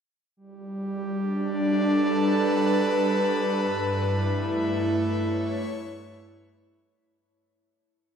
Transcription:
0, 0, Header, 1, 2, 480
1, 0, Start_track
1, 0, Tempo, 1102941
1, 165, Time_signature, 3, 2, 24, 8
1, 3549, End_track
2, 0, Start_track
2, 0, Title_t, "Analog synth pad"
2, 0, Program_c, 0, 89
2, 160, Note_on_c, 0, 55, 65
2, 501, Note_on_c, 0, 62, 68
2, 718, Note_on_c, 0, 69, 72
2, 810, Note_on_c, 0, 71, 75
2, 1581, Note_on_c, 0, 43, 68
2, 1594, Note_off_c, 0, 62, 0
2, 1595, Note_off_c, 0, 55, 0
2, 1761, Note_on_c, 0, 64, 77
2, 1873, Note_on_c, 0, 57, 78
2, 2169, Note_off_c, 0, 69, 0
2, 2248, Note_on_c, 0, 73, 83
2, 3028, Note_off_c, 0, 43, 0
2, 3032, Note_off_c, 0, 64, 0
2, 3033, Note_off_c, 0, 71, 0
2, 3035, Note_off_c, 0, 57, 0
2, 3039, Note_off_c, 0, 73, 0
2, 3549, End_track
0, 0, End_of_file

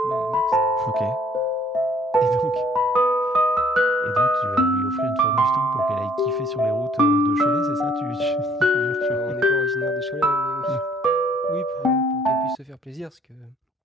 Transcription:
0, 0, Header, 1, 2, 480
1, 0, Start_track
1, 0, Tempo, 808625
1, 1275, Time_signature, 3, 2, 24, 8
1, 7451, End_track
2, 0, Start_track
2, 0, Title_t, "Celesta"
2, 0, Program_c, 0, 8
2, 0, Control_c, 0, 64, 127
2, 0, Note_on_c, 0, 69, 65
2, 0, Note_on_c, 0, 84, 98
2, 65, Note_on_c, 0, 76, 44
2, 190, Note_off_c, 0, 84, 0
2, 199, Note_on_c, 0, 83, 78
2, 309, Note_on_c, 0, 72, 53
2, 311, Note_on_c, 0, 81, 90
2, 316, Note_off_c, 0, 83, 0
2, 453, Note_off_c, 0, 76, 0
2, 558, Note_on_c, 0, 76, 52
2, 695, Note_off_c, 0, 72, 0
2, 800, Note_on_c, 0, 72, 54
2, 941, Note_off_c, 0, 76, 0
2, 1038, Note_on_c, 0, 76, 55
2, 1182, Note_off_c, 0, 72, 0
2, 1249, Note_off_c, 0, 69, 0
2, 1264, Note_off_c, 0, 81, 0
2, 1271, Note_on_c, 0, 81, 88
2, 1275, Note_on_c, 0, 71, 69
2, 1277, Note_off_c, 0, 76, 0
2, 1285, Control_c, 0, 64, 0
2, 1370, Control_c, 0, 64, 127
2, 1519, Note_on_c, 0, 75, 48
2, 1633, Note_off_c, 0, 81, 0
2, 1635, Note_on_c, 0, 83, 76
2, 1746, Note_off_c, 0, 71, 0
2, 1753, Note_on_c, 0, 71, 52
2, 1754, Note_on_c, 0, 87, 94
2, 1756, Note_off_c, 0, 83, 0
2, 1902, Note_off_c, 0, 75, 0
2, 1982, Note_off_c, 0, 87, 0
2, 1989, Note_on_c, 0, 87, 92
2, 1990, Note_on_c, 0, 75, 51
2, 2113, Note_off_c, 0, 87, 0
2, 2118, Note_on_c, 0, 88, 93
2, 2139, Note_off_c, 0, 71, 0
2, 2233, Note_on_c, 0, 71, 53
2, 2233, Note_on_c, 0, 90, 100
2, 2238, Note_off_c, 0, 88, 0
2, 2378, Note_off_c, 0, 75, 0
2, 2471, Note_on_c, 0, 87, 97
2, 2473, Note_on_c, 0, 75, 58
2, 2475, Note_off_c, 0, 90, 0
2, 2619, Note_off_c, 0, 71, 0
2, 2714, Note_off_c, 0, 87, 0
2, 2715, Note_off_c, 0, 75, 0
2, 2715, Note_on_c, 0, 88, 103
2, 2716, Note_on_c, 0, 60, 71
2, 2725, Control_c, 0, 64, 0
2, 2825, Control_c, 0, 64, 127
2, 2959, Note_on_c, 0, 76, 53
2, 3075, Note_off_c, 0, 88, 0
2, 3081, Note_on_c, 0, 86, 95
2, 3192, Note_on_c, 0, 84, 103
2, 3193, Note_on_c, 0, 79, 54
2, 3198, Note_off_c, 0, 86, 0
2, 3341, Note_off_c, 0, 76, 0
2, 3436, Note_on_c, 0, 76, 57
2, 3578, Note_off_c, 0, 79, 0
2, 3669, Note_on_c, 0, 67, 59
2, 3818, Note_off_c, 0, 76, 0
2, 3909, Note_on_c, 0, 76, 63
2, 4054, Note_off_c, 0, 67, 0
2, 4129, Note_off_c, 0, 60, 0
2, 4151, Note_off_c, 0, 76, 0
2, 4151, Note_off_c, 0, 84, 0
2, 4151, Note_on_c, 0, 62, 70
2, 4152, Note_on_c, 0, 86, 108
2, 4161, Control_c, 0, 64, 0
2, 4276, Control_c, 0, 64, 127
2, 4392, Note_off_c, 0, 86, 0
2, 4393, Note_on_c, 0, 88, 107
2, 4395, Note_on_c, 0, 74, 52
2, 4631, Note_on_c, 0, 78, 64
2, 4777, Note_off_c, 0, 74, 0
2, 4868, Note_on_c, 0, 74, 57
2, 5015, Note_off_c, 0, 78, 0
2, 5111, Note_off_c, 0, 88, 0
2, 5114, Note_on_c, 0, 90, 108
2, 5115, Note_on_c, 0, 66, 60
2, 5253, Note_off_c, 0, 74, 0
2, 5350, Note_on_c, 0, 74, 58
2, 5497, Note_off_c, 0, 66, 0
2, 5566, Note_off_c, 0, 62, 0
2, 5590, Note_off_c, 0, 74, 0
2, 5592, Note_off_c, 0, 90, 0
2, 5593, Note_on_c, 0, 91, 111
2, 5595, Note_on_c, 0, 67, 70
2, 5601, Control_c, 0, 64, 0
2, 5705, Control_c, 0, 64, 127
2, 5826, Note_on_c, 0, 74, 47
2, 6069, Note_on_c, 0, 88, 111
2, 6070, Note_on_c, 0, 83, 59
2, 6072, Note_off_c, 0, 91, 0
2, 6212, Note_off_c, 0, 74, 0
2, 6312, Note_on_c, 0, 74, 53
2, 6453, Note_off_c, 0, 83, 0
2, 6548, Note_off_c, 0, 88, 0
2, 6555, Note_on_c, 0, 86, 92
2, 6557, Note_on_c, 0, 71, 55
2, 6694, Note_off_c, 0, 74, 0
2, 6791, Note_on_c, 0, 74, 51
2, 6936, Note_off_c, 0, 71, 0
2, 7007, Note_off_c, 0, 67, 0
2, 7030, Note_off_c, 0, 74, 0
2, 7032, Note_off_c, 0, 86, 0
2, 7032, Note_on_c, 0, 60, 69
2, 7034, Note_on_c, 0, 79, 89
2, 7041, Control_c, 0, 64, 0
2, 7155, Control_c, 0, 64, 127
2, 7271, Note_off_c, 0, 79, 0
2, 7273, Note_on_c, 0, 76, 47
2, 7274, Note_on_c, 0, 81, 79
2, 7451, Note_off_c, 0, 60, 0
2, 7451, Note_off_c, 0, 76, 0
2, 7451, Note_off_c, 0, 81, 0
2, 7451, End_track
0, 0, End_of_file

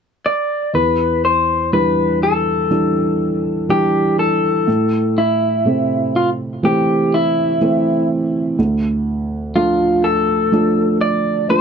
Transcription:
0, 0, Header, 1, 3, 480
1, 0, Start_track
1, 0, Tempo, 983607
1, 358, Time_signature, 4, 2, 24, 8
1, 3240, Tempo, 970874
1, 5694, End_track
2, 0, Start_track
2, 0, Title_t, "Clean electric guitar"
2, 0, Program_c, 0, 27
2, 126, Note_on_c, 0, 74, 60
2, 363, Note_off_c, 0, 74, 0
2, 365, Note_on_c, 0, 71, 53
2, 607, Note_off_c, 0, 71, 0
2, 609, Note_on_c, 0, 72, 46
2, 844, Note_off_c, 0, 72, 0
2, 846, Note_on_c, 0, 71, 55
2, 1067, Note_off_c, 0, 71, 0
2, 1089, Note_on_c, 0, 69, 51
2, 1806, Note_off_c, 0, 69, 0
2, 1808, Note_on_c, 0, 67, 62
2, 2044, Note_off_c, 0, 67, 0
2, 2046, Note_on_c, 0, 69, 52
2, 2528, Note_on_c, 0, 64, 45
2, 2536, Note_off_c, 0, 69, 0
2, 3005, Note_off_c, 0, 64, 0
2, 3007, Note_on_c, 0, 65, 45
2, 3070, Note_off_c, 0, 65, 0
2, 3245, Note_on_c, 0, 67, 46
2, 3489, Note_on_c, 0, 64, 43
2, 3490, Note_off_c, 0, 67, 0
2, 3945, Note_off_c, 0, 64, 0
2, 4682, Note_on_c, 0, 65, 52
2, 4922, Note_on_c, 0, 69, 64
2, 4927, Note_off_c, 0, 65, 0
2, 5379, Note_off_c, 0, 69, 0
2, 5403, Note_on_c, 0, 74, 62
2, 5641, Note_off_c, 0, 74, 0
2, 5643, Note_on_c, 0, 72, 74
2, 5694, Note_off_c, 0, 72, 0
2, 5694, End_track
3, 0, Start_track
3, 0, Title_t, "Felt piano"
3, 0, Program_c, 1, 0
3, 359, Note_on_c, 1, 40, 34
3, 456, Control_c, 1, 64, 127
3, 843, Note_on_c, 1, 52, 26
3, 843, Note_on_c, 1, 55, 24
3, 846, Note_on_c, 1, 62, 28
3, 1309, Note_off_c, 1, 52, 0
3, 1309, Note_off_c, 1, 55, 0
3, 1310, Note_off_c, 1, 62, 0
3, 1320, Note_on_c, 1, 52, 27
3, 1321, Note_on_c, 1, 55, 23
3, 1324, Note_on_c, 1, 62, 30
3, 1787, Note_off_c, 1, 52, 0
3, 1787, Note_off_c, 1, 55, 0
3, 1788, Note_off_c, 1, 62, 0
3, 1801, Note_on_c, 1, 52, 32
3, 1802, Note_on_c, 1, 55, 28
3, 1804, Note_on_c, 1, 62, 34
3, 2261, Note_off_c, 1, 40, 0
3, 2265, Note_off_c, 1, 52, 0
3, 2266, Note_off_c, 1, 55, 0
3, 2267, Note_off_c, 1, 62, 0
3, 2279, Note_on_c, 1, 45, 38
3, 2286, Control_c, 1, 64, 0
3, 2373, Control_c, 1, 64, 127
3, 2758, Note_on_c, 1, 48, 29
3, 2760, Note_on_c, 1, 57, 24
3, 2763, Note_on_c, 1, 60, 30
3, 3223, Note_off_c, 1, 48, 0
3, 3224, Note_off_c, 1, 57, 0
3, 3225, Note_off_c, 1, 60, 0
3, 3234, Note_on_c, 1, 52, 31
3, 3236, Note_on_c, 1, 57, 26
3, 3239, Note_on_c, 1, 60, 35
3, 3704, Note_off_c, 1, 52, 0
3, 3705, Note_off_c, 1, 57, 0
3, 3706, Note_off_c, 1, 60, 0
3, 3721, Note_on_c, 1, 52, 36
3, 3724, Note_on_c, 1, 57, 31
3, 3725, Note_on_c, 1, 60, 35
3, 4179, Note_off_c, 1, 45, 0
3, 4185, Note_off_c, 1, 52, 0
3, 4186, Note_off_c, 1, 57, 0
3, 4187, Note_off_c, 1, 60, 0
3, 4201, Note_on_c, 1, 38, 41
3, 4205, Control_c, 1, 64, 0
3, 4286, Control_c, 1, 64, 127
3, 4680, Note_on_c, 1, 53, 28
3, 4681, Note_on_c, 1, 57, 29
3, 4685, Note_on_c, 1, 62, 32
3, 5144, Note_off_c, 1, 53, 0
3, 5144, Note_off_c, 1, 57, 0
3, 5146, Note_off_c, 1, 62, 0
3, 5157, Note_on_c, 1, 53, 31
3, 5158, Note_on_c, 1, 57, 29
3, 5161, Note_on_c, 1, 62, 34
3, 5622, Note_off_c, 1, 53, 0
3, 5623, Note_off_c, 1, 57, 0
3, 5624, Note_off_c, 1, 62, 0
3, 5639, Note_on_c, 1, 53, 34
3, 5642, Note_on_c, 1, 57, 34
3, 5642, Note_on_c, 1, 62, 39
3, 5694, Note_off_c, 1, 38, 0
3, 5694, Note_off_c, 1, 53, 0
3, 5694, Note_off_c, 1, 57, 0
3, 5694, Note_off_c, 1, 62, 0
3, 5694, End_track
0, 0, End_of_file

